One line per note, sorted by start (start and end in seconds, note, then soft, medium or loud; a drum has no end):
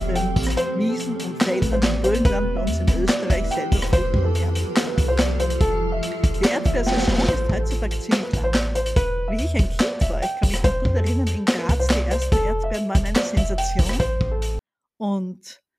0.00 0.35 F1 loud
0.00 0.54 F3 medium
0.00 2.21 C4 medium
0.00 2.21 G4 medium
0.00 0.54 A4 medium
0.00 0.13 E5 medium
0.15 0.34 G5 medium
0.15 closed hi-hat medium
0.36 0.56 A1 loud
0.36 kick loud
0.36 closed hi-hat soft
0.36 open hi-hat medium
0.43 cross-stick loud
0.43 closed hi-hat medium
0.50 closed hi-hat medium
0.57 2.23 A3 medium
0.57 0.87 C5 loud
0.57 closed hi-hat medium
0.89 1.48 A4 medium
0.99 closed hi-hat medium
1.20 closed hi-hat medium
1.41 snare loud
1.41 clap loud
1.41 closed hi-hat medium
1.52 1.70 B4 medium
1.62 2.23 A1 loud
1.62 kick medium
1.62 closed hi-hat medium
1.73 1.82 C5 medium
1.83 2.02 D5 medium
1.83 snare loud
1.83 clap medium
1.83 closed hi-hat medium
2.04 2.23 C5 medium
2.04 closed hi-hat medium
2.15 closed hi-hat medium
2.25 2.68 E1 loud
2.25 3.91 E3 medium
2.25 3.91 E4 medium
2.25 7.25 G4 medium
2.25 3.91 B4 medium
2.25 2.55 B4 loud
2.25 kick loud
2.25 closed hi-hat medium
2.56 3.06 E5 medium
2.67 2.87 E2 loud
2.67 closed hi-hat medium
2.87 3.08 E1 loud
2.87 kick loud
2.87 cross-stick medium
2.87 closed hi-hat medium
3.09 3.28 D5 medium
3.09 snare loud
3.09 clap loud
3.09 closed hi-hat medium
3.30 3.50 E1 loud
3.30 3.49 E5 medium
3.30 kick medium
3.30 closed hi-hat medium
3.51 3.70 G5 medium
3.51 closed hi-hat medium
3.72 3.92 E1 loud
3.72 kick loud
3.72 closed hi-hat medium
3.72 open hi-hat medium
3.82 cross-stick loud
3.82 closed hi-hat medium
3.93 4.13 F1 loud
3.93 7.25 F3 medium
3.93 7.25 F4 medium
3.93 7.25 A4 medium
3.93 4.22 C5 loud
3.93 kick loud
3.93 closed hi-hat medium
4.14 4.64 F2 loud
4.14 kick loud
4.24 4.83 A4 medium
4.35 closed hi-hat medium
4.55 closed hi-hat medium
4.77 snare loud
4.77 clap loud
4.77 closed hi-hat medium
4.87 5.06 B4 medium
4.98 5.58 C2 loud
4.98 kick medium
4.98 closed hi-hat medium
5.08 5.18 C5 medium
5.19 5.37 D5 medium
5.19 snare loud
5.19 clap medium
5.19 closed hi-hat medium
5.40 5.58 C5 medium
5.40 closed hi-hat medium
5.50 closed hi-hat medium
5.61 6.01 F1 loud
5.61 5.90 A4 loud
5.61 kick loud
5.61 closed hi-hat medium
5.92 6.41 E5 medium
6.03 closed hi-hat medium
6.24 6.44 F1 loud
6.24 kick loud
6.24 closed hi-hat medium
6.34 closed hi-hat soft
6.44 6.63 D5 medium
6.44 snare loud
6.44 clap loud
6.44 closed hi-hat medium
6.66 7.06 F1 loud
6.66 6.84 E5 medium
6.66 kick medium
6.66 closed hi-hat medium
6.87 7.05 G5 medium
6.87 snare medium
6.92 snare medium
6.97 snare medium
7.02 snare medium
7.08 7.28 F1 loud
7.08 snare loud
7.13 snare medium
7.18 snare loud
7.23 snare loud
7.28 7.49 A1 loud
7.28 7.58 C5 loud
7.28 kick loud
7.28 closed hi-hat medium
7.49 8.00 A1 loud
7.49 kick loud
7.60 8.19 A4 medium
7.71 closed hi-hat medium
7.91 closed hi-hat medium
8.12 snare loud
8.12 clap loud
8.12 closed hi-hat medium
8.23 8.42 B4 medium
8.33 8.94 A1 loud
8.33 kick medium
8.33 closed hi-hat medium
8.44 8.53 C5 medium
8.54 8.73 D5 medium
8.54 snare loud
8.54 clap medium
8.54 closed hi-hat medium
8.75 8.94 C5 medium
8.75 closed hi-hat medium
8.86 closed hi-hat medium
8.96 9.40 E1 loud
8.96 9.26 B4 loud
8.96 kick loud
8.96 closed hi-hat medium
9.28 9.77 E5 medium
9.38 9.58 E2 loud
9.38 closed hi-hat medium
9.59 9.79 E1 loud
9.59 kick loud
9.59 closed hi-hat medium
9.80 9.99 D5 medium
9.80 snare loud
9.80 clap loud
9.80 closed hi-hat medium
10.01 10.21 E1 loud
10.01 10.20 E5 medium
10.01 kick medium
10.01 closed hi-hat medium
10.22 10.41 G5 medium
10.22 closed hi-hat medium
10.43 10.63 E1 loud
10.43 kick loud
10.43 closed hi-hat medium
10.43 open hi-hat medium
10.54 cross-stick loud
10.54 closed hi-hat medium
10.64 10.84 F1 loud
10.64 10.94 C5 loud
10.64 kick loud
10.64 closed hi-hat medium
10.85 11.36 F2 loud
10.85 kick loud
10.96 11.55 A4 medium
11.06 closed hi-hat medium
11.27 closed hi-hat medium
11.48 snare loud
11.48 clap loud
11.48 closed hi-hat medium
11.59 11.77 B4 medium
11.69 12.29 C2 loud
11.69 kick medium
11.69 closed hi-hat medium
11.80 11.89 C5 medium
11.90 12.09 D5 medium
11.90 snare loud
11.90 clap medium
11.90 closed hi-hat medium
12.11 12.30 C5 medium
12.11 closed hi-hat medium
12.22 closed hi-hat medium
12.32 12.72 F1 loud
12.32 12.62 A4 loud
12.32 kick loud
12.32 closed hi-hat medium
12.63 13.13 E5 medium
12.74 closed hi-hat medium
12.95 13.15 F1 loud
12.95 kick loud
12.95 closed hi-hat medium
13.05 closed hi-hat soft
13.16 13.35 D5 medium
13.16 snare loud
13.16 clap loud
13.16 closed hi-hat medium
13.37 13.77 F1 loud
13.37 13.56 E5 medium
13.37 kick medium
13.37 closed hi-hat medium
13.58 13.77 G5 medium
13.58 closed hi-hat medium
13.79 13.99 F1 loud
13.79 kick loud
13.79 closed hi-hat soft
13.79 open hi-hat medium
13.86 cross-stick loud
13.86 closed hi-hat medium
13.93 closed hi-hat medium
14.00 14.20 A1 loud
14.00 14.29 C5 loud
14.00 kick loud
14.00 closed hi-hat medium
14.21 14.59 A1 loud
14.21 kick loud
14.31 14.59 A4 medium
14.42 closed hi-hat medium